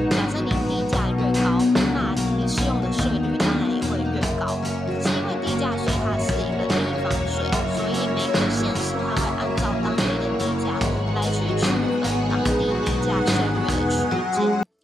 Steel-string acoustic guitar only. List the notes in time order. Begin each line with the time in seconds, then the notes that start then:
Already playing: G#2 F#3 B3 D#4
0.13 B3
0.37 F#3
0.54 B3
0.79 D#4
0.94 B2
1.18 F#3
1.34 D#4
1.59 F#3
1.76 A#3
2.00 F#3
2.17 A#3
2.41 D#4
2.57 B2
2.82 F#3
2.98 D#4
3.23 F#3
3.40 A#3
3.65 F#3
3.81 A#3
4.05 D#4
4.21 F#2
4.47 F#3
4.62 C#4
4.87 F#3
5.04 A#3
5.29 F#3
5.46 A#3
5.72 C#4
5.86 F#2
6.12 F#3
6.28 C#4
6.52 F#3
6.69 A#3
6.93 F#3
7.10 A#3
7.35 C#4
7.52 F#2
7.77 F#3
7.93 C#4
8.17 F#3
8.33 A#3
8.59 F#3
8.74 A#3
8.99 C#4
9.16 F#2
9.41 F#3
9.59 C#4
9.83 F#3
9.98 A#3
10.24 F#3
10.40 A#3
10.65 C#4
10.82 G#2
11.08 F#3
11.25 D#4
11.48 F#3
11.64 B3
11.88 F#3
12.05 B3
12.30 D#4
12.47 G#2
12.71 F#3
12.87 D#4
13.13 F#3
13.30 B3
13.55 F#3
13.71 B3
13.97 D#4
14.11 F#3
14.36 G#3
14.53 F#4